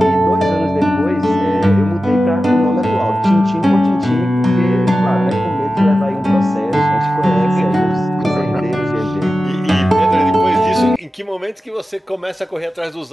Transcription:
0, 0, Header, 1, 2, 480
1, 0, Start_track
1, 0, Key_signature, 2, "major"
1, 0, Tempo, 811908
1, 965, Time_signature, 6, 3, 24, 8
1, 2883, Tempo, 891530
1, 3363, Tempo, 990099
1, 4803, Tempo, 956938
1, 5283, Tempo, 854701
1, 5992, End_track
2, 0, Start_track
2, 0, Title_t, "Nylon-string guitar"
2, 0, Program_c, 0, 24
2, 0, Note_on_c, 0, 42, 55
2, 0, Note_on_c, 0, 57, 39
2, 5, Note_on_c, 0, 69, 48
2, 243, Note_on_c, 0, 74, 63
2, 479, Note_off_c, 0, 57, 0
2, 482, Note_on_c, 0, 62, 47
2, 626, Note_off_c, 0, 74, 0
2, 725, Note_off_c, 0, 69, 0
2, 728, Note_on_c, 0, 57, 42
2, 940, Note_off_c, 0, 42, 0
2, 961, Note_on_c, 0, 43, 58
2, 964, Note_off_c, 0, 62, 0
2, 967, Note_off_c, 0, 57, 0
2, 1202, Note_on_c, 0, 59, 41
2, 1435, Note_off_c, 0, 59, 0
2, 1442, Note_on_c, 0, 59, 50
2, 1443, Note_on_c, 0, 62, 68
2, 1655, Note_off_c, 0, 43, 0
2, 1655, Note_off_c, 0, 59, 0
2, 1655, Note_off_c, 0, 62, 0
2, 1675, Note_on_c, 0, 45, 65
2, 1915, Note_on_c, 0, 55, 55
2, 2137, Note_off_c, 0, 55, 0
2, 2144, Note_on_c, 0, 55, 52
2, 2150, Note_on_c, 0, 61, 66
2, 2365, Note_off_c, 0, 55, 0
2, 2368, Note_off_c, 0, 61, 0
2, 2369, Note_off_c, 0, 45, 0
2, 2382, Note_on_c, 0, 47, 72
2, 2625, Note_on_c, 0, 54, 56
2, 2872, Note_off_c, 0, 54, 0
2, 2879, Note_on_c, 0, 54, 52
2, 2883, Note_on_c, 0, 62, 80
2, 3092, Note_off_c, 0, 47, 0
2, 3094, Note_off_c, 0, 54, 0
2, 3096, Note_off_c, 0, 62, 0
2, 3118, Note_on_c, 0, 45, 65
2, 3364, Note_on_c, 0, 55, 50
2, 3586, Note_off_c, 0, 55, 0
2, 3592, Note_on_c, 0, 55, 42
2, 3596, Note_on_c, 0, 61, 57
2, 3813, Note_off_c, 0, 55, 0
2, 3814, Note_off_c, 0, 45, 0
2, 3815, Note_off_c, 0, 61, 0
2, 3829, Note_on_c, 0, 50, 60
2, 4073, Note_on_c, 0, 54, 41
2, 4319, Note_on_c, 0, 66, 45
2, 4565, Note_on_c, 0, 74, 58
2, 4797, Note_on_c, 0, 62, 44
2, 4800, Note_off_c, 0, 54, 0
2, 4952, Note_off_c, 0, 74, 0
2, 5043, Note_on_c, 0, 54, 37
2, 5049, Note_off_c, 0, 66, 0
2, 5261, Note_off_c, 0, 50, 0
2, 5279, Note_off_c, 0, 54, 0
2, 5280, Note_off_c, 0, 62, 0
2, 5280, Note_on_c, 0, 42, 73
2, 5404, Note_on_c, 0, 69, 55
2, 5523, Note_on_c, 0, 61, 51
2, 5637, Note_off_c, 0, 69, 0
2, 5644, Note_on_c, 0, 69, 58
2, 5759, Note_on_c, 0, 57, 59
2, 5878, Note_on_c, 0, 59, 49
2, 5992, Note_off_c, 0, 42, 0
2, 5992, Note_off_c, 0, 57, 0
2, 5992, Note_off_c, 0, 59, 0
2, 5992, Note_off_c, 0, 61, 0
2, 5992, Note_off_c, 0, 69, 0
2, 5992, End_track
0, 0, End_of_file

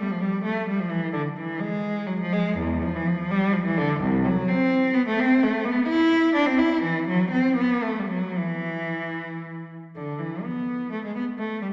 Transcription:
0, 0, Header, 1, 2, 480
1, 0, Start_track
1, 0, Tempo, 466200
1, 1175, Time_signature, 6, 3, 24, 8
1, 2140, Tempo, 497100
1, 3100, Tempo, 469851
1, 6940, Tempo, 499168
1, 7900, Tempo, 529568
1, 9820, Tempo, 480384
1, 11598, End_track
2, 0, Start_track
2, 0, Title_t, "Cello"
2, 0, Program_c, 0, 42
2, 114, Note_on_c, 0, 53, 70
2, 218, Note_on_c, 0, 55, 73
2, 227, Note_off_c, 0, 53, 0
2, 458, Note_off_c, 0, 55, 0
2, 462, Note_on_c, 0, 57, 75
2, 694, Note_off_c, 0, 57, 0
2, 704, Note_on_c, 0, 55, 69
2, 818, Note_off_c, 0, 55, 0
2, 823, Note_on_c, 0, 53, 74
2, 932, Note_on_c, 0, 52, 72
2, 939, Note_off_c, 0, 53, 0
2, 1164, Note_on_c, 0, 50, 84
2, 1172, Note_off_c, 0, 52, 0
2, 1246, Note_off_c, 0, 50, 0
2, 1404, Note_on_c, 0, 52, 65
2, 1643, Note_on_c, 0, 56, 81
2, 1645, Note_off_c, 0, 52, 0
2, 2127, Note_on_c, 0, 54, 68
2, 2134, Note_off_c, 0, 56, 0
2, 2252, Note_off_c, 0, 54, 0
2, 2254, Note_on_c, 0, 53, 80
2, 2376, Note_off_c, 0, 53, 0
2, 2380, Note_on_c, 0, 56, 92
2, 2625, Note_on_c, 0, 40, 83
2, 2627, Note_off_c, 0, 56, 0
2, 2859, Note_on_c, 0, 53, 81
2, 2862, Note_off_c, 0, 40, 0
2, 2980, Note_off_c, 0, 53, 0
2, 2985, Note_on_c, 0, 52, 78
2, 3099, Note_off_c, 0, 52, 0
2, 3101, Note_on_c, 0, 53, 81
2, 3337, Note_off_c, 0, 53, 0
2, 3341, Note_on_c, 0, 55, 97
2, 3566, Note_on_c, 0, 53, 78
2, 3573, Note_off_c, 0, 55, 0
2, 3687, Note_off_c, 0, 53, 0
2, 3691, Note_on_c, 0, 52, 82
2, 3808, Note_off_c, 0, 52, 0
2, 3819, Note_on_c, 0, 50, 93
2, 4058, Note_off_c, 0, 50, 0
2, 4061, Note_on_c, 0, 36, 89
2, 4297, Note_off_c, 0, 36, 0
2, 4298, Note_on_c, 0, 54, 88
2, 4539, Note_off_c, 0, 54, 0
2, 4546, Note_on_c, 0, 60, 90
2, 5006, Note_on_c, 0, 59, 87
2, 5016, Note_off_c, 0, 60, 0
2, 5129, Note_off_c, 0, 59, 0
2, 5144, Note_on_c, 0, 57, 89
2, 5257, Note_off_c, 0, 57, 0
2, 5268, Note_on_c, 0, 60, 95
2, 5502, Note_off_c, 0, 60, 0
2, 5510, Note_on_c, 0, 57, 86
2, 5730, Note_on_c, 0, 59, 94
2, 5740, Note_off_c, 0, 57, 0
2, 5968, Note_off_c, 0, 59, 0
2, 5977, Note_on_c, 0, 64, 98
2, 6442, Note_on_c, 0, 62, 85
2, 6445, Note_off_c, 0, 64, 0
2, 6559, Note_on_c, 0, 60, 82
2, 6567, Note_off_c, 0, 62, 0
2, 6684, Note_on_c, 0, 64, 92
2, 6689, Note_off_c, 0, 60, 0
2, 6935, Note_off_c, 0, 64, 0
2, 6941, Note_on_c, 0, 52, 81
2, 7169, Note_off_c, 0, 52, 0
2, 7183, Note_on_c, 0, 54, 85
2, 7409, Note_on_c, 0, 60, 83
2, 7410, Note_off_c, 0, 54, 0
2, 7647, Note_off_c, 0, 60, 0
2, 7651, Note_on_c, 0, 59, 78
2, 7895, Note_off_c, 0, 59, 0
2, 7897, Note_on_c, 0, 57, 71
2, 8017, Note_off_c, 0, 57, 0
2, 8046, Note_on_c, 0, 55, 69
2, 8152, Note_off_c, 0, 55, 0
2, 8154, Note_on_c, 0, 54, 66
2, 8383, Note_off_c, 0, 54, 0
2, 8400, Note_on_c, 0, 52, 72
2, 9599, Note_off_c, 0, 52, 0
2, 9829, Note_on_c, 0, 50, 54
2, 10052, Note_off_c, 0, 50, 0
2, 10062, Note_on_c, 0, 52, 48
2, 10302, Note_on_c, 0, 59, 57
2, 10307, Note_off_c, 0, 52, 0
2, 10791, Note_on_c, 0, 57, 48
2, 10792, Note_off_c, 0, 59, 0
2, 10910, Note_off_c, 0, 57, 0
2, 10919, Note_on_c, 0, 56, 54
2, 11026, Note_on_c, 0, 59, 58
2, 11033, Note_off_c, 0, 56, 0
2, 11106, Note_off_c, 0, 59, 0
2, 11248, Note_on_c, 0, 57, 62
2, 11487, Note_off_c, 0, 57, 0
2, 11489, Note_on_c, 0, 55, 53
2, 11539, Note_off_c, 0, 55, 0
2, 11598, End_track
0, 0, End_of_file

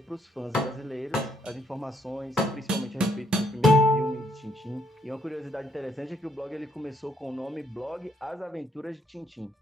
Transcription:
0, 0, Header, 1, 5, 480
1, 0, Start_track
1, 0, Tempo, 1204819
1, 944, Tempo, 1307190
1, 1415, Time_signature, 10, 3, 24, 8
1, 3374, End_track
2, 0, Start_track
2, 0, Title_t, "Oud"
2, 0, Program_c, 0, 24
2, 0, Note_on_c, 0, 67, 86
2, 928, Note_off_c, 0, 67, 0
2, 1410, Note_on_c, 0, 69, 77
2, 3122, Note_off_c, 0, 69, 0
2, 3374, End_track
3, 0, Start_track
3, 0, Title_t, "Darbuka"
3, 222, Note_on_c, 9, 63, 59
3, 261, Note_off_c, 9, 63, 0
3, 455, Note_on_c, 9, 63, 69
3, 495, Note_off_c, 9, 63, 0
3, 575, Note_on_c, 9, 62, 26
3, 615, Note_off_c, 9, 62, 0
3, 700, Note_on_c, 9, 62, 27
3, 739, Note_off_c, 9, 62, 0
3, 945, Note_on_c, 9, 63, 65
3, 981, Note_off_c, 9, 63, 0
3, 1417, Note_on_c, 9, 64, 72
3, 1453, Note_off_c, 9, 64, 0
3, 3374, End_track
4, 0, Start_track
4, 0, Title_t, "Frame drum"
4, 219, Note_on_c, 9, 64, 70
4, 259, Note_off_c, 9, 64, 0
4, 454, Note_on_c, 9, 64, 67
4, 494, Note_off_c, 9, 64, 0
4, 946, Note_on_c, 9, 64, 70
4, 983, Note_off_c, 9, 64, 0
4, 1411, Note_on_c, 9, 64, 78
4, 1448, Note_off_c, 9, 64, 0
4, 3374, End_track
5, 0, Start_track
5, 0, Title_t, "Riq"
5, 217, Note_on_c, 9, 54, 40
5, 257, Note_off_c, 9, 54, 0
5, 457, Note_on_c, 9, 54, 47
5, 497, Note_off_c, 9, 54, 0
5, 580, Note_on_c, 9, 54, 20
5, 619, Note_off_c, 9, 54, 0
5, 947, Note_on_c, 9, 54, 54
5, 984, Note_off_c, 9, 54, 0
5, 1063, Note_on_c, 9, 54, 63
5, 1100, Note_off_c, 9, 54, 0
5, 1177, Note_on_c, 9, 54, 72
5, 1214, Note_off_c, 9, 54, 0
5, 1295, Note_on_c, 9, 54, 83
5, 1332, Note_off_c, 9, 54, 0
5, 1413, Note_on_c, 9, 54, 83
5, 1450, Note_off_c, 9, 54, 0
5, 3374, End_track
0, 0, End_of_file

